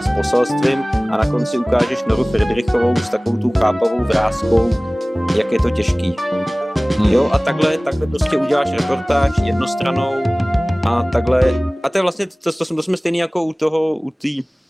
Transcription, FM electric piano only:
\new Staff \with { instrumentName = "FM electric piano" } { \time 4/4 \key f \phrygian \tempo 4 = 103 << { r1 | r1 | r2 r8 bes''8 <bes' g''>16 <a' f''>16 <g' ees''>16 <ees' c''>16~ | <ees' c''>16 r2. r8. |
r1 | r1 | } \\ { <g d' e' c''>2.~ <g d' e' c''>8 <aes fes' ges' ces''>8~ | <aes fes' ges' ces''>2.~ <aes fes' ges' ces''>8 <g ees' f' bes'>8~ | <g ees' f' bes'>2.~ <g ees' f' bes'>8 r8 | <ges ees' f' des''>1 |
<aes f' g' ees''>2.~ <aes f' g' ees''>8 <des' f' ges' ees''>8 | r1 | } >> }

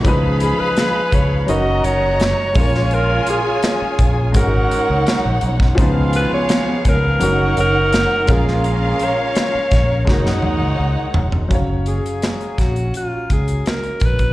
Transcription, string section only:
\new Staff \with { instrumentName = "String section" } { \time 4/4 \key fis \major \tempo 4 = 84 <gis' eis'' b''>2 <fis' dis'' ais''>4. <eis' cis'' gis''>8~ | <eis' cis'' gis''>2 <dis' cis'' fis''>2 | <b gis' eis''>2 <dis' cis'' fis''>4. <cis' ais' eis''>8~ | <cis' ais' eis''>2 <dis' cis'' fis''>2 |
r1 | }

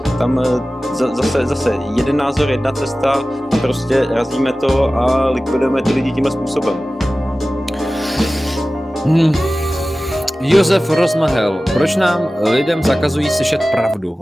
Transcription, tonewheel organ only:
\new Staff \with { instrumentName = "Tonewheel organ" } { \time 12/8 \key bes \mixolydian \tempo 4. = 52 <des' ees' ges' a'>8 <c' d' f' aes'>1~ <c' d' f' aes'>4. | <aes c' d' f'>1. | <bes des' f' g'>1. | }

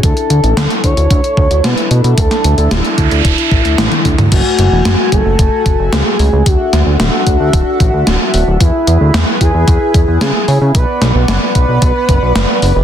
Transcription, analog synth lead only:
\new Staff \with { instrumentName = "Analog synth lead" } { \time 4/4 \key d \lydian \tempo 4 = 112 a'4. cis''4. b'4 | a'4 e'2. | fis'4. a'4. gis'4 | fis'4 fis'2. |
e'4. gis'4. gis'4 | b'4 b'2. | }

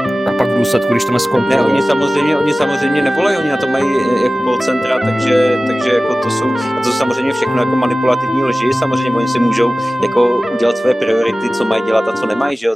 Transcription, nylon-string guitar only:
\new Staff \with { instrumentName = "Nylon-string guitar" } { \time 6/8 \key g \dorian \tempo 4. = 48 g16 d'16 g'16 d'16 g'16 bes'16 g16 d'16 g'16 d'16 g'16 bes'16 | g16 c'16 e'16 c'16 e'16 c''16 g16 c'16 e'16 c'16 e'16 c''16 | a,16 c'16 g'16 c'16 g'16 a'16 a,16 c'16 g'16 c'16 g'16 a'16 | c16 c'16 e'16 c'16 e'16 c''16 c16 c'16 e'16 c'16 e'16 c''16 |
g16 f'16 bes'16 f'16 d'16 f'16 g16 f'16 bes'16 f'16 d'16 f'16 | }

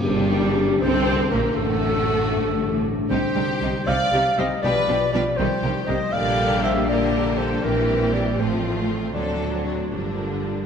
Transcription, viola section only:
\new Staff \with { instrumentName = "Viola section" } { \clef bass \time 6/8 \key c \dorian \tempo 4. = 79 << { g4. c'4 bes8 | a2~ a8 r8 | g8 g8 g8 g8 g8 g8 | g8 g8 g8 g8 g8 g8 |
\key g \dorian g4. g4. | g4. a4. | a8. fis8. f4. | } \\ { r2. | r2. | g8 g8 g8 g8 g8 g8 | f8 f8 f8 ees8 ees8 ees8 |
d4. d4. | e4. f4. | fis4. d4. | } >> }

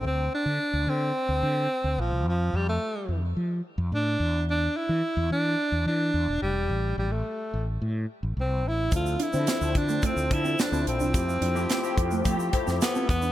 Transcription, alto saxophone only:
\new Staff \with { instrumentName = "Alto saxophone" } { \time 4/4 \key d \minor \tempo 4 = 108 c'8 d'4 c'2 f8 | f8 g16 a4 r4 r16 d'4 | d'8 e'4 d'4 d'4 g8~ | g8 g16 a4 r4 r16 c'8 e'8 |
f'8 e'4 d'8 c'8 e'8 d'8 c'8~ | c'2~ c'8 r8 b8 b8 | }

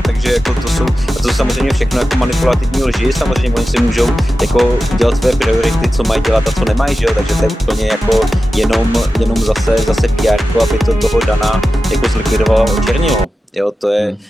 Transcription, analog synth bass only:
\new Staff \with { instrumentName = "Analog synth bass" } { \clef bass \time 4/4 \key fis \minor \tempo 4 = 145 r16 fis,,16 fis,,16 fis,,16 r16 a,,16 a,,16 a,,16 r16 fis,,16 fis,,16 fis,,16 r16 fis,,16 fis,,16 fis,,16 | r16 fis,,16 fis,,16 fis,,16 r16 gis,,16 gis,,16 gis,,16 r16 e,,16 e,,16 e,,16 r16 fis,,16 fis,,16 fis,,16 | r16 fis,,16 fis,,16 fis,,16 r16 a,,16 a,,16 a,,16 r16 fis,,16 fis,,16 fis,,16 r16 e,,16 e,,16 e,,16 | r16 fis,,16 fis,,16 fis,,16 r16 gis,,16 gis,,16 gis,,16 r16 e,,16 e,,16 e,,16 r16 fis,,16 fis,,16 fis,,16 |
r16 fis,,16 fis,,16 fis,,16 r16 a,,16 a,,16 a,,16 r16 fis,,16 fis,,16 fis,,16 r16 e,,16 e,,16 e,,16 | r16 fis,,16 fis,,16 fis,,16 r16 gis,,16 gis,,16 gis,,16 r16 e,,16 e,,16 e,,16 r16 fis,,16 fis,,16 fis,,16 | r16 fis,,16 fis,,16 fis,,16 r16 a,,16 a,,16 a,,16 r16 fis,,16 fis,,16 fis,,16 r16 e,,16 e,,16 e,,16 | r16 fis,,16 fis,,16 fis,,16 r16 gis,,16 gis,,16 gis,,16 r16 e,,16 e,,16 e,,16 r16 fis,,16 fis,,16 fis,,16 | }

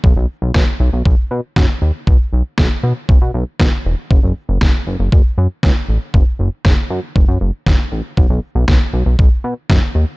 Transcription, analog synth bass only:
\new Staff \with { instrumentName = "Analog synth bass" } { \clef bass \time 4/4 \key b \mixolydian \tempo 4 = 118 b,,16 b,,16 r16 b,,16 b,,16 r16 b,,16 b,,16 b,,16 r16 b,16 r16 fis,16 r16 dis,16 r16 | b,,16 r16 b,,16 r16 b,,16 r16 b,16 r16 b,,16 b,16 b,,16 r16 b,,16 r16 e,,16 r16 | fis,,16 fis,,16 r16 fis,,16 fis,,16 r16 fis,,16 fis,,16 fis,,16 r16 fis,16 r16 cis,16 r16 a,,16 r16 | fis,,16 r16 fis,,16 r16 fis,,16 r16 fis,16 r16 fis,,16 fis,16 fis,,16 r16 fis,,16 r16 a,,16 r16 |
b,,16 b,,16 r16 b,,16 b,,16 r16 b,,16 b,,16 b,,16 r16 b,16 r16 fis,16 r16 dis,16 r16 | }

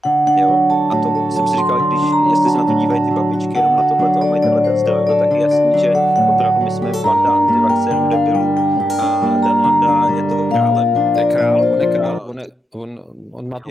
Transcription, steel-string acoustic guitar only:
\new Staff \with { instrumentName = "Steel-string acoustic guitar" } { \time 4/4 \key d \phrygian \tempo 4 = 137 << { r8 d'4 a'8 fis'8 a'4 fis'8 | r8 d'4 fis'8 fis'8 fis'4 fis'8 | a'8 fis'8 d'8 a'4 fis'4 a'8 | a'8 fis'8 d'8 a'4 fis'4 g'16 a'16 |
bes'8 d'8 bes8 bes'4 d'4 bes'8 | g'16 bes'16 d'8 bes8 bes'4 d'4 bes'8 | bes'8 f'8 d'8 bes'4 f'4 bes'8 | } \\ { d4 fis4 a,4 fis4 | d4 fis4 a,4 fis4 | d4 fis4 a,4 fis4 | d4 fis4 a,4 fis4 |
g,4 g4 d4 g4 | g,4 g4 d4 g4 | bes,4 f4 bes,4 f4 | } >> }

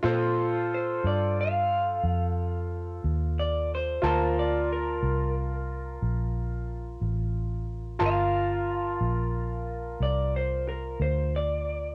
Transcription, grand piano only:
\new Staff \with { instrumentName = "Grand piano" } { \time 12/8 \key g \minor \tempo 4. = 60 <f' a' c''>1. | <f' bes' a''>1. | <f' bes' a''>1. | }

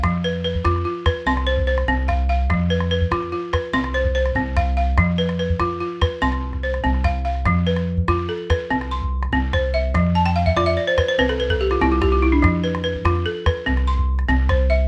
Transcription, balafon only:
\new Staff \with { instrumentName = "Balafon" } { \time 12/8 \key f \lydian \tempo 4. = 97 << { f''8 b'8 b'4 f'8 b'8 c'''8 c''8 c''4 f''8 f''8~ | f''8 b'8 b'4 f'8 b'8 c'''8 c''8 c''4 f''8 f''8~ | f''8 b'8 b'4 f'8 b'8 c'''4 c''4 f''8 f''8~ | f''8 b'4. a'8 b'4 c'''4. c''8 e''8~ |
e''8 a''16 g''16 f''16 e''16 d''16 e''16 d''16 c''16 b'16 c''16 b'16 a'16 b'16 a'16 g'16 f'16 e'16 f'16 g'16 f'16 e'16 d'16~ | d'16 r16 b'8 b'4 a'8 b'4 c'''4. c''8 e''8 | } \\ { f4 r8 f'4 r8 c'4 r8 c'4 r8 | f4 r8 f'4 r8 c'4 r8 c'4 r8 | f4 r8 f'4 r8 c'4 r8 c'4 r8 | f4 r8 f'4 r8 c'4 r8 c'4 r8 |
f4 r8 f'4 r8 c'4 r8 c'4 r8 | f4 r8 f'4 r8 c'4 r8 c'4 r8 | } >> }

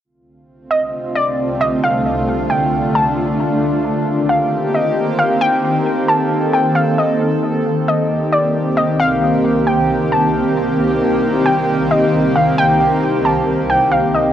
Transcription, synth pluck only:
\new Staff \with { instrumentName = "Synth pluck" } { \time 4/4 \key d \phrygian \tempo 4 = 134 r4. ees''4 d''4 ees''8 | f''4. g''4 a''4. | r4. f''4 ees''4 f''8 | g''4. a''4 g''8 f''8 ees''8 |
r4. ees''4 d''4 ees''8 | f''4. g''4 a''4. | r4. g''4 ees''4 f''8 | g''4. a''4 g''8 f''8 ees''8 | }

